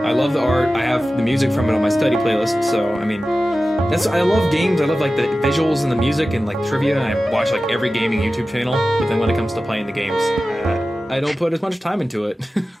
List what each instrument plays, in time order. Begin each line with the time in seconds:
Already playing: tanpura C#2 G#2 C#3, sarangi D#4
0.05 tanpura C#3
0.28 sarangi C#4
0.48 sarangi F4, tabla tin, tabla ge
0.70 tanpura C#2
0.74 sarangi D#4
1.01 sarangi C#4, tabla te
1.18 tabla te
1.29 tanpura G#2, sarangi C#4, tabla ke
1.45 tabla te
1.57 sarangi D#4, tabla tin, tabla ge
1.93 tanpura C#3
2.13 sarangi F4, tabla na
2.41 sarangi F4
2.56 tanpura C#3
2.68 tabla na
2.95 tabla ke
3.16 tanpura C#2
3.23 sarangi F4, tabla na
3.53 sarangi D#4
3.79 tanpura G#2, sarangi F4, tabla na, tabla ge
4.01 sarangi C#5
4.07 sarangi A#4, tabla te
4.34 tabla na, tabla ge
4.43 tanpura C#3
4.61 sarangi G#4, tabla te
4.89 sarangi G#4, tabla na
5.04 tanpura C#3
5.40 sarangi G#4, tabla na, tabla ge
5.49 sarangi F4
5.67 tanpura C#2
5.99 tabla na, tabla ge
6.27 tanpura G#2, tabla ge
6.54 sarangi G#4, tabla na
6.72 sarangi A#4
6.83 sarangi C#5
6.91 tanpura C#3
6.98 sarangi A#4
7.09 sarangi C#5, tabla tin, tabla ge
7.27 sarangi D#5
7.34 sarangi D#5
7.40 sarangi C#5
7.52 tanpura C#3, sarangi A#4
7.63 tabla na
7.68 sarangi G#4
7.80 sarangi C#5
7.94 sarangi A#4
8.07 sarangi G#4
8.13 tanpura C#2
8.18 sarangi A#4, tabla tin, tabla ge
8.73 tanpura G#2, sarangi A#4, tabla na
9.00 sarangi G#4, tabla ke
9.27 sarangi F4, tabla na, tabla ge
9.35 tanpura C#3
9.99 tanpura C#3
10.09 sarangi A#4, tabla na
10.38 sarangi G#4, tabla ke
10.59 tanpura C#2
10.65 sarangi F4, tabla na, tabla ge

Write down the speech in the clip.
I love the art. I have the music from it on my study playlist. So I mean, that's I love games. I love like the visuals and the music and like trivia. I watch like every gaming YouTube channel. But then when it comes to playing the games, uh, I don't put as much time into it.